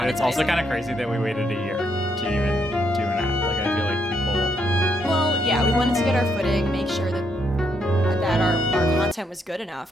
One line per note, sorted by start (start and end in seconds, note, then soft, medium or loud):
0.00 0.25 G#1 medium
0.00 1.75 C#3 medium
0.00 1.75 G#3 soft
0.00 1.75 F4 medium
0.00 1.31 F5 medium
0.12 0.28 F4 soft
0.35 0.73 C#2 medium
0.35 0.52 D#4 medium
0.60 0.92 C#4 medium
0.84 1.02 G#1 medium
1.07 1.29 B2 medium
1.07 1.23 C#4 medium
1.31 1.53 A#2 medium
1.31 1.47 C#4 medium
1.31 1.79 C#5 medium
1.55 1.77 G#2 medium
1.55 1.71 F4 medium
1.78 2.16 F#2 medium
1.78 8.23 A#2 medium
1.78 8.23 G#3 medium
1.78 2.11 F#4 medium
1.78 5.02 G#4 medium
1.78 2.26 F#5 medium
2.25 2.63 C#2 medium
2.25 2.42 G#4 medium
2.25 2.74 D#5 medium
2.49 2.65 G#4 medium
2.72 3.09 F#2 medium
2.72 3.04 F4 medium
2.72 3.19 F5 medium
3.17 3.56 C#2 medium
3.17 3.35 F4 medium
3.17 3.66 F#5 medium
3.42 3.58 A#4 medium
3.64 4.03 F#2 medium
3.64 3.81 D#4 medium
3.64 4.13 G#5 medium
3.89 4.20 F4 medium
4.12 4.48 C#2 medium
4.12 4.59 F#5 medium
4.34 4.50 F#4 medium
4.57 4.94 F#2 loud
4.57 4.74 F4 medium
4.57 5.02 G#5 medium
4.82 4.97 F#4 medium
5.03 5.41 F#2 medium
5.03 5.36 C#4 medium
5.03 8.23 D#4 medium
5.03 5.97 F#5 loud
5.51 5.87 C#2 medium
5.51 5.66 A#3 medium
5.73 5.89 B3 medium
5.95 6.33 F#2 medium
5.95 6.28 A#3 medium
5.95 6.44 D#5 medium
6.43 6.79 C#2 medium
6.43 6.59 F4 medium
6.43 7.35 C#5 medium
6.66 6.82 C#4 medium
6.89 7.25 F#2 medium
6.89 7.05 F4 medium
7.12 7.43 F4 medium
7.35 7.71 C#2 medium
7.59 7.74 F#4 medium
7.81 8.17 F#2 loud
7.81 7.97 G#4 medium
7.81 8.29 C#5 medium
8.04 8.19 F#4 medium
8.27 8.63 A1 medium
8.27 9.11 C#3 medium
8.27 9.11 B3 medium
8.27 8.58 E4 loud
8.27 9.11 F#4 medium
8.27 8.75 F#5 medium
8.73 9.09 E2 loud
8.73 8.89 F#4 medium
8.73 9.11 D#5 loud
8.96 9.11 F#4 medium